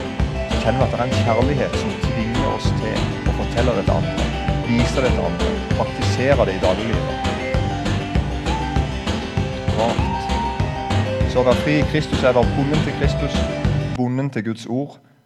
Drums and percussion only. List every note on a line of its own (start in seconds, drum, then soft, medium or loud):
0.05 ride medium
0.20 kick loud
0.20 ride medium
0.35 ride medium
0.50 snare loud
0.50 ride medium
0.66 ride medium
0.81 kick loud
0.81 ride medium
0.96 ride medium
1.11 snare loud
1.11 ride medium
1.27 ride medium
1.42 kick loud
1.42 ride medium
1.57 ride medium
1.73 snare loud
1.73 ride medium
1.88 snare soft
1.88 ride medium
2.03 kick loud
2.03 ride medium
2.19 ride medium
2.34 snare loud
2.34 ride medium
2.50 ride medium
2.65 kick loud
2.65 ride medium
2.80 ride medium
2.95 snare loud
2.95 ride medium
3.11 ride medium
3.26 kick loud
3.26 ride medium
3.41 ride medium
3.57 snare loud
3.57 ride medium
3.72 ride medium
3.87 kick loud
3.87 ride medium
4.03 ride medium
4.17 snare loud
4.17 ride medium
4.33 ride medium
4.48 kick loud
4.48 ride medium
4.64 ride medium
4.79 kick medium
4.79 snare loud
4.79 ride medium
4.94 snare medium
5.04 snare medium
5.09 kick loud
5.09 ride medium
5.24 ride medium
5.39 snare loud
5.39 ride medium
5.55 ride medium
5.71 kick loud
5.71 ride medium
5.86 ride medium
6.01 snare loud
6.01 ride medium
6.17 ride medium
6.32 kick loud
6.32 ride medium
6.48 ride medium
6.63 snare loud
6.63 ride medium
6.78 snare soft
6.78 ride medium
6.93 kick loud
6.93 ride medium
7.09 ride medium
7.24 snare loud
7.24 ride medium
7.40 ride medium
7.54 kick loud
7.54 ride medium
7.70 ride medium
7.85 snare loud
7.85 ride medium
8.00 ride medium
8.15 kick loud
8.15 ride medium
8.31 ride medium
8.46 snare loud
8.46 ride medium
8.61 ride medium
8.76 kick loud
8.76 ride medium
8.91 ride medium
9.07 snare loud
9.07 ride medium
9.22 ride medium
9.37 kick loud
9.37 ride medium
9.52 ride medium
9.68 kick medium
9.68 snare medium
9.78 snare medium
9.88 snare loud
9.98 kick loud
9.98 ride medium
10.14 ride medium
10.29 snare loud
10.29 ride medium
10.44 ride medium
10.60 kick loud
10.60 ride medium
10.75 ride medium
10.90 snare loud
10.90 ride medium
11.05 ride medium
11.20 kick loud
11.20 ride medium
11.36 ride medium
11.51 snare loud
11.51 ride medium
11.66 ride medium
11.82 kick loud
11.82 ride medium
11.97 ride medium
12.12 snare loud
12.12 ride medium
12.27 ride medium
12.43 kick loud
12.43 ride medium
12.58 ride medium
12.73 snare loud
12.73 ride medium
12.89 snare soft
12.89 ride medium
13.04 kick loud
13.04 ride medium
13.19 ride medium
13.34 snare loud
13.34 ride medium
13.50 ride medium
13.65 kick loud
13.65 ride medium
13.80 ride medium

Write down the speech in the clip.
så kjenner vi at det er en kjærlighet som tvinger oss til å fortelle det til andre, vise det til andre, praktisere det i dagliglivet. Rart. Så å være fri i Kristus er å være bonden til Kristus, bonden til Guds ord,